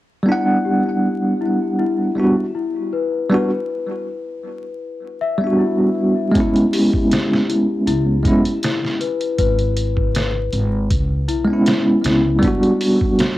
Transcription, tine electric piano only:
0, 0, Header, 1, 2, 480
1, 0, Start_track
1, 0, Tempo, 759494
1, 174, Time_signature, 4, 2, 24, 8
1, 8452, End_track
2, 0, Start_track
2, 0, Title_t, "Tine electric piano"
2, 0, Program_c, 0, 4
2, 145, Note_on_c, 0, 55, 73
2, 163, Note_on_c, 0, 59, 64
2, 182, Note_on_c, 0, 62, 71
2, 201, Note_on_c, 0, 78, 83
2, 1333, Note_off_c, 0, 55, 0
2, 1342, Note_off_c, 0, 59, 0
2, 1351, Note_off_c, 0, 62, 0
2, 1360, Note_on_c, 0, 55, 73
2, 1361, Note_off_c, 0, 78, 0
2, 1369, Note_on_c, 0, 59, 71
2, 1378, Note_on_c, 0, 62, 67
2, 1388, Note_on_c, 0, 66, 82
2, 1533, Note_off_c, 0, 55, 0
2, 1537, Note_off_c, 0, 59, 0
2, 1542, Note_off_c, 0, 62, 0
2, 1547, Note_off_c, 0, 66, 0
2, 2083, Note_on_c, 0, 55, 78
2, 2092, Note_on_c, 0, 59, 71
2, 2101, Note_on_c, 0, 62, 76
2, 2110, Note_on_c, 0, 66, 90
2, 2196, Note_off_c, 0, 55, 0
2, 2200, Note_off_c, 0, 59, 0
2, 2204, Note_off_c, 0, 62, 0
2, 2209, Note_off_c, 0, 66, 0
2, 3401, Note_on_c, 0, 55, 73
2, 3420, Note_on_c, 0, 59, 60
2, 3438, Note_on_c, 0, 62, 60
2, 3456, Note_on_c, 0, 66, 75
2, 3977, Note_off_c, 0, 55, 0
2, 3986, Note_off_c, 0, 59, 0
2, 3991, Note_on_c, 0, 56, 82
2, 3995, Note_off_c, 0, 62, 0
2, 4004, Note_off_c, 0, 66, 0
2, 4010, Note_on_c, 0, 59, 71
2, 4027, Note_on_c, 0, 61, 74
2, 4046, Note_on_c, 0, 64, 84
2, 5176, Note_off_c, 0, 56, 0
2, 5185, Note_off_c, 0, 59, 0
2, 5194, Note_off_c, 0, 61, 0
2, 5202, Note_on_c, 0, 56, 83
2, 5203, Note_off_c, 0, 64, 0
2, 5211, Note_on_c, 0, 59, 72
2, 5221, Note_on_c, 0, 61, 71
2, 5231, Note_on_c, 0, 64, 85
2, 5374, Note_off_c, 0, 56, 0
2, 5379, Note_off_c, 0, 59, 0
2, 5383, Note_off_c, 0, 61, 0
2, 5389, Note_off_c, 0, 64, 0
2, 7234, Note_on_c, 0, 56, 69
2, 7253, Note_on_c, 0, 59, 68
2, 7270, Note_on_c, 0, 61, 70
2, 7289, Note_on_c, 0, 64, 82
2, 7813, Note_off_c, 0, 56, 0
2, 7823, Note_off_c, 0, 59, 0
2, 7829, Note_on_c, 0, 55, 80
2, 7831, Note_off_c, 0, 61, 0
2, 7841, Note_off_c, 0, 64, 0
2, 7849, Note_on_c, 0, 59, 74
2, 7867, Note_on_c, 0, 62, 72
2, 7886, Note_on_c, 0, 66, 85
2, 8452, Note_off_c, 0, 55, 0
2, 8452, Note_off_c, 0, 59, 0
2, 8452, Note_off_c, 0, 62, 0
2, 8452, Note_off_c, 0, 66, 0
2, 8452, End_track
0, 0, End_of_file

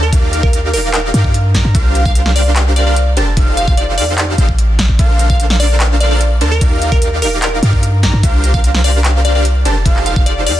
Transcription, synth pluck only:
0, 0, Header, 1, 2, 480
1, 0, Start_track
1, 0, Tempo, 405405
1, 149, Time_signature, 4, 2, 24, 8
1, 12547, End_track
2, 0, Start_track
2, 0, Title_t, "Synth pluck"
2, 0, Program_c, 0, 84
2, 32, Note_on_c, 0, 70, 94
2, 163, Note_off_c, 0, 70, 0
2, 511, Note_on_c, 0, 70, 92
2, 845, Note_off_c, 0, 70, 0
2, 871, Note_on_c, 0, 70, 92
2, 1007, Note_off_c, 0, 70, 0
2, 1108, Note_on_c, 0, 70, 95
2, 1782, Note_off_c, 0, 70, 0
2, 2435, Note_on_c, 0, 77, 95
2, 2565, Note_off_c, 0, 77, 0
2, 2791, Note_on_c, 0, 74, 95
2, 2927, Note_off_c, 0, 74, 0
2, 3270, Note_on_c, 0, 74, 94
2, 3349, Note_off_c, 0, 74, 0
2, 3394, Note_on_c, 0, 74, 78
2, 3468, Note_off_c, 0, 74, 0
2, 4227, Note_on_c, 0, 77, 89
2, 4308, Note_off_c, 0, 77, 0
2, 4351, Note_on_c, 0, 77, 81
2, 4427, Note_off_c, 0, 77, 0
2, 4469, Note_on_c, 0, 74, 92
2, 4686, Note_off_c, 0, 74, 0
2, 4708, Note_on_c, 0, 74, 92
2, 5073, Note_off_c, 0, 74, 0
2, 6273, Note_on_c, 0, 77, 91
2, 6404, Note_off_c, 0, 77, 0
2, 6626, Note_on_c, 0, 74, 97
2, 6765, Note_off_c, 0, 74, 0
2, 7111, Note_on_c, 0, 74, 95
2, 7190, Note_off_c, 0, 74, 0
2, 7234, Note_on_c, 0, 74, 80
2, 7308, Note_off_c, 0, 74, 0
2, 7714, Note_on_c, 0, 70, 89
2, 7844, Note_off_c, 0, 70, 0
2, 8191, Note_on_c, 0, 70, 94
2, 8526, Note_off_c, 0, 70, 0
2, 8550, Note_on_c, 0, 70, 94
2, 8687, Note_off_c, 0, 70, 0
2, 8794, Note_on_c, 0, 70, 91
2, 9465, Note_off_c, 0, 70, 0
2, 10113, Note_on_c, 0, 77, 92
2, 10244, Note_off_c, 0, 77, 0
2, 10470, Note_on_c, 0, 74, 97
2, 10607, Note_off_c, 0, 74, 0
2, 10949, Note_on_c, 0, 74, 93
2, 11028, Note_off_c, 0, 74, 0
2, 11073, Note_on_c, 0, 74, 78
2, 11147, Note_off_c, 0, 74, 0
2, 11915, Note_on_c, 0, 77, 89
2, 11991, Note_off_c, 0, 77, 0
2, 12035, Note_on_c, 0, 77, 80
2, 12109, Note_off_c, 0, 77, 0
2, 12148, Note_on_c, 0, 74, 92
2, 12366, Note_off_c, 0, 74, 0
2, 12390, Note_on_c, 0, 74, 98
2, 12547, Note_off_c, 0, 74, 0
2, 12547, End_track
0, 0, End_of_file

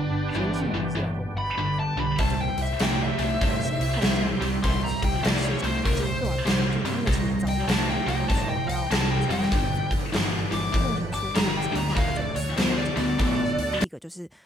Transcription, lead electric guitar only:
0, 0, Header, 1, 2, 480
1, 0, Start_track
1, 0, Key_signature, 1, "major"
1, 0, Tempo, 611621
1, 1719, Time_signature, 4, 2, 24, 8
1, 10863, End_track
2, 0, Start_track
2, 0, Title_t, "Lead electric guitar"
2, 0, Program_c, 0, 29
2, 0, Note_on_c, 0, 62, 90
2, 570, Note_off_c, 0, 62, 0
2, 1083, Note_on_c, 0, 83, 89
2, 1392, Note_off_c, 0, 83, 0
2, 1409, Note_on_c, 0, 81, 85
2, 1559, Note_off_c, 0, 81, 0
2, 1570, Note_on_c, 0, 83, 77
2, 1719, Note_off_c, 0, 83, 0
2, 1726, Note_on_c, 0, 81, 82
2, 1877, Note_off_c, 0, 81, 0
2, 1889, Note_on_c, 0, 79, 82
2, 2038, Note_off_c, 0, 79, 0
2, 2060, Note_on_c, 0, 76, 78
2, 2204, Note_off_c, 0, 76, 0
2, 2217, Note_on_c, 0, 79, 83
2, 2362, Note_off_c, 0, 79, 0
2, 2378, Note_on_c, 0, 76, 86
2, 3296, Note_off_c, 0, 76, 0
2, 3633, Note_on_c, 0, 84, 92
2, 3788, Note_off_c, 0, 84, 0
2, 3801, Note_on_c, 0, 82, 91
2, 3951, Note_off_c, 0, 82, 0
2, 3958, Note_on_c, 0, 79, 84
2, 4110, Note_off_c, 0, 79, 0
2, 4123, Note_on_c, 0, 74, 94
2, 4272, Note_off_c, 0, 74, 0
2, 4276, Note_on_c, 0, 73, 88
2, 4429, Note_off_c, 0, 73, 0
2, 4431, Note_on_c, 0, 72, 86
2, 4586, Note_off_c, 0, 72, 0
2, 4590, Note_on_c, 0, 70, 93
2, 4733, Note_off_c, 0, 70, 0
2, 4736, Note_on_c, 0, 72, 92
2, 5207, Note_off_c, 0, 72, 0
2, 5877, Note_on_c, 0, 79, 83
2, 6027, Note_off_c, 0, 79, 0
2, 6030, Note_on_c, 0, 81, 94
2, 6184, Note_off_c, 0, 81, 0
2, 6198, Note_on_c, 0, 79, 88
2, 6339, Note_off_c, 0, 79, 0
2, 6349, Note_on_c, 0, 79, 97
2, 6497, Note_off_c, 0, 79, 0
2, 6500, Note_on_c, 0, 81, 87
2, 6659, Note_off_c, 0, 81, 0
2, 6664, Note_on_c, 0, 79, 82
2, 6805, Note_off_c, 0, 79, 0
2, 6815, Note_on_c, 0, 79, 94
2, 6976, Note_off_c, 0, 79, 0
2, 6994, Note_on_c, 0, 81, 85
2, 7145, Note_off_c, 0, 81, 0
2, 7149, Note_on_c, 0, 79, 88
2, 7298, Note_off_c, 0, 79, 0
2, 7307, Note_on_c, 0, 79, 96
2, 7774, Note_off_c, 0, 79, 0
2, 8270, Note_on_c, 0, 86, 93
2, 8581, Note_off_c, 0, 86, 0
2, 8742, Note_on_c, 0, 86, 89
2, 8902, Note_off_c, 0, 86, 0
2, 8916, Note_on_c, 0, 82, 84
2, 9070, Note_off_c, 0, 82, 0
2, 9083, Note_on_c, 0, 79, 77
2, 9234, Note_off_c, 0, 79, 0
2, 9235, Note_on_c, 0, 82, 73
2, 9387, Note_on_c, 0, 77, 88
2, 9390, Note_off_c, 0, 82, 0
2, 9546, Note_off_c, 0, 77, 0
2, 9549, Note_on_c, 0, 74, 86
2, 9697, Note_off_c, 0, 74, 0
2, 9700, Note_on_c, 0, 73, 78
2, 9860, Note_off_c, 0, 73, 0
2, 9863, Note_on_c, 0, 72, 82
2, 10026, Note_off_c, 0, 72, 0
2, 10029, Note_on_c, 0, 74, 82
2, 10180, Note_off_c, 0, 74, 0
2, 10190, Note_on_c, 0, 74, 96
2, 10863, Note_off_c, 0, 74, 0
2, 10863, End_track
0, 0, End_of_file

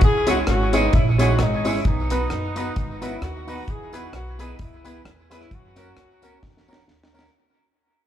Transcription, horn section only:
0, 0, Header, 1, 2, 480
1, 0, Start_track
1, 0, Tempo, 457806
1, 18, Time_signature, 4, 2, 24, 8
1, 8456, End_track
2, 0, Start_track
2, 0, Title_t, "Horn section"
2, 0, Program_c, 0, 61
2, 28, Note_on_c, 0, 68, 109
2, 37, Note_on_c, 0, 64, 78
2, 272, Note_off_c, 0, 68, 0
2, 277, Note_off_c, 0, 64, 0
2, 296, Note_on_c, 0, 66, 94
2, 305, Note_on_c, 0, 63, 75
2, 389, Note_off_c, 0, 66, 0
2, 397, Note_off_c, 0, 63, 0
2, 505, Note_on_c, 0, 66, 97
2, 511, Note_on_c, 0, 61, 86
2, 751, Note_off_c, 0, 66, 0
2, 754, Note_off_c, 0, 61, 0
2, 771, Note_on_c, 0, 63, 96
2, 784, Note_on_c, 0, 59, 76
2, 981, Note_off_c, 0, 63, 0
2, 987, Note_off_c, 0, 59, 0
2, 988, Note_on_c, 0, 64, 87
2, 990, Note_on_c, 0, 61, 68
2, 1106, Note_off_c, 0, 64, 0
2, 1108, Note_off_c, 0, 61, 0
2, 1257, Note_on_c, 0, 66, 94
2, 1267, Note_on_c, 0, 63, 79
2, 1449, Note_off_c, 0, 66, 0
2, 1455, Note_off_c, 0, 63, 0
2, 1477, Note_on_c, 0, 63, 84
2, 1484, Note_on_c, 0, 56, 71
2, 1735, Note_off_c, 0, 63, 0
2, 1739, Note_off_c, 0, 56, 0
2, 1745, Note_on_c, 0, 64, 86
2, 1750, Note_on_c, 0, 61, 76
2, 1947, Note_off_c, 0, 64, 0
2, 1949, Note_on_c, 0, 63, 96
2, 1950, Note_off_c, 0, 61, 0
2, 1958, Note_on_c, 0, 59, 74
2, 3129, Note_off_c, 0, 63, 0
2, 3133, Note_off_c, 0, 59, 0
2, 3181, Note_on_c, 0, 64, 88
2, 3185, Note_on_c, 0, 61, 74
2, 3371, Note_off_c, 0, 64, 0
2, 3373, Note_off_c, 0, 61, 0
2, 3386, Note_on_c, 0, 66, 96
2, 3394, Note_on_c, 0, 63, 78
2, 3862, Note_off_c, 0, 66, 0
2, 3866, Note_off_c, 0, 63, 0
2, 3871, Note_on_c, 0, 68, 93
2, 3872, Note_on_c, 0, 64, 84
2, 4132, Note_off_c, 0, 64, 0
2, 4132, Note_off_c, 0, 68, 0
2, 4137, Note_on_c, 0, 66, 80
2, 4140, Note_on_c, 0, 63, 73
2, 4337, Note_off_c, 0, 66, 0
2, 4345, Note_off_c, 0, 63, 0
2, 4350, Note_on_c, 0, 66, 94
2, 4353, Note_on_c, 0, 59, 73
2, 4593, Note_off_c, 0, 66, 0
2, 4595, Note_off_c, 0, 59, 0
2, 4615, Note_on_c, 0, 59, 66
2, 4618, Note_on_c, 0, 63, 82
2, 4820, Note_off_c, 0, 59, 0
2, 4823, Note_off_c, 0, 63, 0
2, 4832, Note_on_c, 0, 59, 61
2, 4832, Note_on_c, 0, 64, 83
2, 5304, Note_off_c, 0, 59, 0
2, 5304, Note_off_c, 0, 64, 0
2, 5575, Note_on_c, 0, 64, 102
2, 5585, Note_on_c, 0, 61, 78
2, 5768, Note_off_c, 0, 64, 0
2, 5773, Note_off_c, 0, 61, 0
2, 5793, Note_on_c, 0, 66, 107
2, 5802, Note_on_c, 0, 61, 81
2, 7224, Note_off_c, 0, 66, 0
2, 7229, Note_off_c, 0, 61, 0
2, 8456, End_track
0, 0, End_of_file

